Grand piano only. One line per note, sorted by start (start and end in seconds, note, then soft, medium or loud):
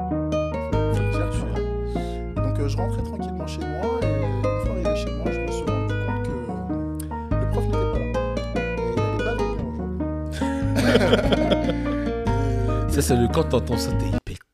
0.11 0.44 D#3 medium
0.11 0.44 D#4 medium
0.11 0.45 D#5 medium
0.51 0.68 A#3 medium
0.51 0.68 A#4 medium
0.51 0.69 A#5 medium
0.72 0.89 D#3 medium
0.72 0.89 D#4 loud
0.72 0.89 D#5 medium
0.93 1.10 G#3 medium
0.93 1.10 G#4 medium
0.93 1.10 G#5 medium
1.13 1.47 D#4 medium
1.13 1.47 D#5 medium
1.13 1.48 D#6 medium
1.54 1.88 G#3 medium
1.54 1.88 G#4 medium
1.54 1.88 G#5 medium
1.95 2.29 F3 medium
1.95 2.29 F4 medium
1.95 2.30 F5 medium
2.36 2.70 D#4 medium
2.36 2.71 D#5 medium
2.36 2.71 D#6 medium
2.78 3.12 A#3 medium
2.78 3.12 A#4 medium
2.78 3.12 A#5 medium
3.19 3.36 F#3 medium
3.19 3.36 F#4 medium
3.19 3.36 F#5 medium
3.39 3.73 D#3 medium
3.39 3.73 D#4 medium
3.39 3.74 D#5 medium
3.81 3.98 A#3 medium
3.81 3.98 A#4 medium
3.81 3.98 A#5 medium
4.01 4.18 D#3 medium
4.01 4.18 D#4 medium
4.01 4.19 D#5 medium
4.22 4.39 G#3 medium
4.22 4.39 G#4 medium
4.22 4.40 G#5 medium
4.43 4.77 D#4 medium
4.43 4.77 D#5 medium
4.43 4.77 D#6 medium
4.84 5.18 G#3 medium
4.84 5.18 G#4 medium
4.84 5.18 G#5 medium
5.25 5.59 F3 medium
5.25 5.59 F4 medium
5.25 5.59 F5 medium
5.67 6.00 D#4 medium
5.67 6.01 D#5 medium
5.67 6.01 D#6 medium
6.08 6.41 B3 medium
6.08 6.42 B4 medium
6.08 6.42 A#5 medium
6.48 6.66 F#3 medium
6.48 6.66 F#4 medium
6.48 6.66 F#5 medium
6.69 7.03 D#3 medium
6.69 7.03 D#4 medium
6.69 7.04 D#5 medium
7.11 7.28 A#3 medium
7.11 7.28 A#4 medium
7.11 7.28 A#5 medium
7.31 7.48 D#3 medium
7.31 7.48 D#4 medium
7.31 7.49 D#5 loud
7.52 7.69 G#3 medium
7.52 7.69 G#4 medium
7.52 7.69 G#5 medium
7.72 8.06 D#4 medium
7.72 8.06 D#5 medium
7.72 8.07 D#6 medium
8.14 8.48 G#3 medium
8.14 8.48 G#4 medium
8.14 8.48 G#5 medium
8.55 8.89 F3 medium
8.55 8.89 F4 medium
8.55 8.89 F5 medium
8.97 9.30 D#4 medium
8.97 9.30 D#5 medium
8.97 9.31 D#6 medium
9.37 9.71 A#3 medium
9.37 9.72 A#4 medium
9.37 9.72 A#5 medium
9.79 9.96 F#3 medium
9.79 9.96 F#4 medium
9.79 9.96 F#5 medium
10.00 10.34 D#3 medium
10.00 10.34 D#4 medium
10.00 10.34 D#5 medium
10.41 10.75 A#3 medium
10.41 10.75 A#4 medium
10.41 10.75 A#5 medium
10.82 10.99 D#3 medium
10.82 10.99 D#4 medium
10.82 10.99 D#5 medium
11.03 11.37 A#3 medium
11.03 11.37 A#4 medium
11.03 11.37 A#5 medium
11.44 11.78 F3 medium
11.44 11.78 F4 medium
11.44 11.78 F5 medium
11.85 12.19 D4 medium
11.85 12.19 D5 medium
11.85 12.19 D6 medium
12.27 12.60 A#3 medium
12.27 12.61 A#4 medium
12.27 12.61 A#5 medium
12.68 13.02 D#4 medium
12.68 13.02 D#5 medium
12.68 13.02 D#6 medium
13.09 13.26 F#3 medium
13.09 13.26 F#4 medium
13.09 13.26 F#5 medium
13.29 13.63 D#3 medium
13.29 13.63 D#4 medium
13.29 13.64 D#5 medium
13.71 14.05 A#3 medium
13.71 14.05 A#4 medium
13.71 14.05 A#5 medium
14.12 14.18 D#3 medium
14.12 14.18 D#4 medium
14.12 14.18 D#5 medium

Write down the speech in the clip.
Il faut, faut Ouais, le dire quand sûr. même. Donc euh, je rentrais tranquillement chez moi et une fois arrivé chez moi, je me suis rendu compte que euh, le prof n'était pas là. Et il allait pas venir aujourd'hui. et, Ça, c'est le quand t'entends ça, t'es hyper,